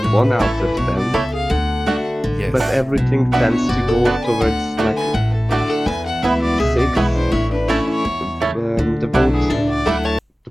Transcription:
0.03 A1 A2 C#5
0.23 B4
0.39 A1 E3 A3 C#4 E4 A4 C#5 A5
0.59 B4
0.77 B1 B2 E4 C#5
0.97 F#4 D5
1.13 C#2 C#3 A3 C#4 E4 A4 C#5 E5 A5
1.33 G#4 F5
1.50 D2 D3 A4 F#5
1.86 D3 A3 D4 F#4 D5 F#5
2.24 A1 D3
2.59 A2 A3 D4 F#4 D5 F#5
2.96 B1 B2
3.32 D3 B3 D4 F#4 B4 D5 E5 F#5
3.51 E4 C#5
3.69 F#1 B2 F#4 D5
3.88 A4 F#5
4.05 C#3 B3 D4 F#4 D5 F#5 A5
4.24 B4 G#5
4.41 D2 D3 A4 F#5
4.77 D3 A3 D4 F#4 D5 F#5
4.96 B4 G#5
5.13 A1 A2 A4 F#5
5.33 A4, muted resonator guitar played with a steel bar stroke
5.49 D3 A3 D4 F#4 D5 F#5
5.68 A4 F#5
5.86 E2 B4 G#5
6.06 A4 F#5
6.22 D2 E3 G#3 B3 E4 G#4 B4 E5 G#5
6.42 F#4 D5
6.58 C#2 B2 G#4 E5
6.78 F#4 D5
6.95 B1 E3 G#3 B3 E4 B4 C#5 G#5
7.14 D4 C5
7.31 A1 A2 E4 C#5
7.51 D4 B4
7.68 E3 A3 C#4 E4 C#5 A5
7.87 E4 C#5
8.05 E2 B2
8.40 C#3 A3 C#4 E4 C#5 A5
8.77 D2 D3
9.13 B1 F#3 A3 D4 E4 D5 F#5
9.33 B3 G#4
9.50 C#2 A2 D4 A4
9.69 F#4 D5
9.86 D2 F#3 A3 D4 E4 A4 D5 F#5
10.05 C#5 A5

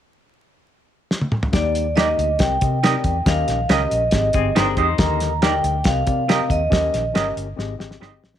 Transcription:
1.11 snare
1.21 high tom
1.32 mid tom
1.43 floor tom
1.52 D#2 D#3 A#3 D#4 G4 D5, kick, snare, closed hi-hat
1.75 closed hi-hat
1.96 A#3 D#4 G4 A#4 D5 D#5, snare, closed hi-hat
2.19 D2, closed hi-hat
2.39 C2 C3 C4 G4 A#4 D#5 G5, kick, snare, closed hi-hat
2.61 C3 C4 G4 A#4 D#5, kick, closed hi-hat
2.83 C4 D#4 G4 A#4 D5 D#5, snare, closed hi-hat
3.04 E2, kick, closed hi-hat
3.26 D#2 D#3 C#4 G4 A#4 D#5 F5, kick, snare, closed hi-hat
3.48 A#1, snare, closed hi-hat
3.69 C#2 C#4 G4 A#4 D#5, snare, closed hi-hat
3.91 A#1, closed hi-hat
4.11 G#1 G#2 C4 G4 G#4 D#5, kick, snare, closed hi-hat
4.33 G1 C4 G4 G#4 D#5, kick, closed hi-hat
4.55 G1 C4 D4 D#4 G4 G#4 A#4 B4 C5 D#5, snare, closed hi-hat
4.62 C5
4.77 E2 D#4 G4 C5 D#5, kick, closed hi-hat
4.98 D#2 D3 D#3 G4 A#4 D#5 A#5, kick, snare, closed hi-hat
5.20 snare, closed hi-hat
5.41 D3 A#3 D#4 G4 A#4 D5 D#5 G5, snare, closed hi-hat
5.64 D2, closed hi-hat
5.84 C2 C3 C4 G4 A#4 D#5 F5, kick, snare, closed hi-hat
6.06 C3 C4 G4 A#4 D5, kick, closed hi-hat
6.28 C4 G4 A#4 D#5, snare, closed hi-hat
6.50 D#2 D#5, kick, closed hi-hat
6.70 D#2 D#3 C#4 G4 A#4 D#5, kick, snare, closed hi-hat
6.94 A#1, snare, closed hi-hat
7.14 G1 C#4 G4 A#4 D#5, snare, closed hi-hat
7.37 G1, closed hi-hat
7.57 G#1 G#2 C4 G4 G#4 D#5, snare
7.78 G#1 C4 G4 G#4 D#5, snare
7.91 snare
8.00 G1 C4 D#4 G4 G#4 C5 D5 D#5, snare
8.07 D#5
8.23 A1, snare
8.34 snare

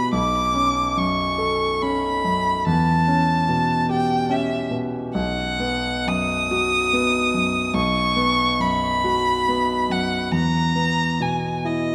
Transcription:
Already playing: B2 B3 G4 B5
0.12 B1 D6
0.54 C#4
0.97 F#2 C#6
1.38 A4
1.82 C#4 B5
2.25 F#2
2.66 E2 A5
3.08 C#4
3.49 B2
3.89 G4 G5
4.29 C#4 E5
4.71 B2
5.14 B1 F#5
5.60 B3
6.07 F#2 D#6
6.51 F#4
6.93 B3
7.34 F#2
7.73 B1 C#6
8.16 B3
8.60 F#2 B5
9.04 F#4
9.48 B3
9.89 F#2 F#5
10.32 E2 A#5
10.75 B3
11.20 B2 G#5
11.65 E4 D#5

